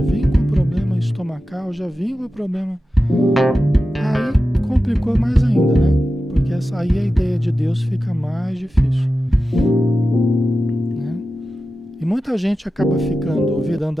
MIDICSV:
0, 0, Header, 1, 3, 480
1, 0, Start_track
1, 0, Key_signature, -2, "minor"
1, 0, Tempo, 805369
1, 1395, Time_signature, 4, 2, 24, 8
1, 8216, End_track
2, 0, Start_track
2, 0, Title_t, "Upright piano"
2, 0, Program_c, 0, 0
2, 0, Control_c, 0, 64, 127
2, 0, Note_on_c, 0, 50, 36
2, 0, Note_on_c, 0, 55, 34
2, 0, Note_on_c, 0, 60, 33
2, 0, Note_on_c, 0, 65, 32
2, 0, Note_on_c, 0, 69, 38
2, 1397, Note_off_c, 0, 50, 0
2, 1397, Note_off_c, 0, 55, 0
2, 1399, Note_off_c, 0, 60, 0
2, 1400, Note_off_c, 0, 65, 0
2, 1403, Note_off_c, 0, 69, 0
2, 1403, Control_c, 0, 64, 0
2, 1495, Control_c, 0, 64, 127
2, 1845, Note_on_c, 0, 53, 38
2, 1861, Note_on_c, 0, 56, 35
2, 1878, Note_on_c, 0, 59, 34
2, 1896, Note_on_c, 0, 62, 35
2, 1909, Note_on_c, 0, 67, 42
2, 3293, Note_off_c, 0, 53, 0
2, 3301, Note_off_c, 0, 56, 0
2, 3306, Note_on_c, 0, 50, 42
2, 3306, Note_on_c, 0, 55, 37
2, 3310, Note_off_c, 0, 59, 0
2, 3311, Note_on_c, 0, 60, 41
2, 3314, Note_on_c, 0, 65, 37
2, 3314, Note_on_c, 0, 70, 45
2, 3315, Control_c, 0, 64, 0
2, 3319, Note_off_c, 0, 62, 0
2, 3325, Note_off_c, 0, 67, 0
2, 3429, Control_c, 0, 64, 127
2, 5222, Note_off_c, 0, 50, 0
2, 5222, Note_off_c, 0, 55, 0
2, 5225, Note_off_c, 0, 60, 0
2, 5226, Note_off_c, 0, 65, 0
2, 5226, Note_off_c, 0, 70, 0
2, 5229, Control_c, 0, 64, 0
2, 5323, Control_c, 0, 64, 127
2, 5676, Note_on_c, 0, 53, 37
2, 5690, Note_on_c, 0, 58, 32
2, 5710, Note_on_c, 0, 61, 33
2, 5726, Note_on_c, 0, 63, 33
2, 5741, Note_on_c, 0, 67, 38
2, 6018, Note_off_c, 0, 58, 0
2, 6027, Note_on_c, 0, 58, 30
2, 6040, Note_on_c, 0, 60, 30
2, 6045, Note_on_c, 0, 65, 33
2, 7137, Note_off_c, 0, 53, 0
2, 7148, Note_off_c, 0, 58, 0
2, 7154, Note_off_c, 0, 60, 0
2, 7154, Note_off_c, 0, 61, 0
2, 7157, Note_off_c, 0, 65, 0
2, 7159, Control_c, 0, 64, 0
2, 7162, Note_off_c, 0, 63, 0
2, 7170, Note_off_c, 0, 67, 0
2, 7271, Control_c, 0, 64, 127
2, 7617, Note_on_c, 0, 50, 39
2, 7623, Note_on_c, 0, 55, 33
2, 7631, Note_on_c, 0, 60, 32
2, 7636, Note_on_c, 0, 65, 32
2, 7648, Note_on_c, 0, 70, 37
2, 7955, Note_on_c, 0, 56, 33
2, 7958, Note_on_c, 0, 62, 28
2, 7964, Note_on_c, 0, 67, 29
2, 7969, Note_on_c, 0, 72, 33
2, 8216, Note_off_c, 0, 50, 0
2, 8216, Note_off_c, 0, 55, 0
2, 8216, Note_off_c, 0, 56, 0
2, 8216, Note_off_c, 0, 60, 0
2, 8216, Note_off_c, 0, 62, 0
2, 8216, Note_off_c, 0, 65, 0
2, 8216, Note_off_c, 0, 67, 0
2, 8216, Note_off_c, 0, 70, 0
2, 8216, Note_off_c, 0, 72, 0
2, 8216, End_track
3, 0, Start_track
3, 0, Title_t, "Upright bass"
3, 0, Program_c, 1, 32
3, 49, Note_on_c, 1, 46, 50
3, 107, Note_off_c, 1, 46, 0
3, 137, Note_on_c, 1, 48, 63
3, 201, Note_off_c, 1, 48, 0
3, 204, Note_on_c, 1, 50, 69
3, 318, Note_off_c, 1, 50, 0
3, 334, Note_on_c, 1, 48, 62
3, 421, Note_off_c, 1, 48, 0
3, 459, Note_on_c, 1, 46, 58
3, 649, Note_off_c, 1, 46, 0
3, 1769, Note_on_c, 1, 46, 64
3, 1887, Note_off_c, 1, 46, 0
3, 1887, Note_on_c, 1, 47, 58
3, 2003, Note_off_c, 1, 47, 0
3, 2003, Note_on_c, 1, 48, 60
3, 2112, Note_off_c, 1, 48, 0
3, 2115, Note_on_c, 1, 50, 61
3, 2229, Note_off_c, 1, 50, 0
3, 2232, Note_on_c, 1, 51, 72
3, 2354, Note_off_c, 1, 51, 0
3, 2354, Note_on_c, 1, 50, 57
3, 2471, Note_off_c, 1, 50, 0
3, 2471, Note_on_c, 1, 48, 56
3, 2586, Note_off_c, 1, 48, 0
3, 2590, Note_on_c, 1, 47, 71
3, 2705, Note_off_c, 1, 47, 0
3, 2710, Note_on_c, 1, 44, 61
3, 2804, Note_off_c, 1, 44, 0
3, 2834, Note_on_c, 1, 43, 59
3, 2949, Note_off_c, 1, 43, 0
3, 2952, Note_on_c, 1, 44, 64
3, 3066, Note_off_c, 1, 44, 0
3, 3070, Note_on_c, 1, 47, 65
3, 3185, Note_off_c, 1, 47, 0
3, 3194, Note_on_c, 1, 48, 77
3, 3317, Note_off_c, 1, 48, 0
3, 3317, Note_on_c, 1, 46, 57
3, 3425, Note_off_c, 1, 46, 0
3, 3429, Note_on_c, 1, 38, 62
3, 3540, Note_off_c, 1, 38, 0
3, 3791, Note_on_c, 1, 48, 62
3, 4105, Note_off_c, 1, 48, 0
3, 4110, Note_on_c, 1, 46, 62
3, 4257, Note_off_c, 1, 46, 0
3, 4271, Note_on_c, 1, 46, 63
3, 5051, Note_off_c, 1, 46, 0
3, 5228, Note_on_c, 1, 48, 74
3, 5544, Note_off_c, 1, 48, 0
3, 5559, Note_on_c, 1, 46, 62
3, 5702, Note_off_c, 1, 46, 0
3, 5708, Note_on_c, 1, 46, 60
3, 6494, Note_off_c, 1, 46, 0
3, 8216, End_track
0, 0, End_of_file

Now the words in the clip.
vim com um problema estomacal, eu já vim com um problema. Aí complicou mais ainda, né? Porque essa, aí a ideia de Deus fica mais difícil. Né? E muita gente acaba ficando virando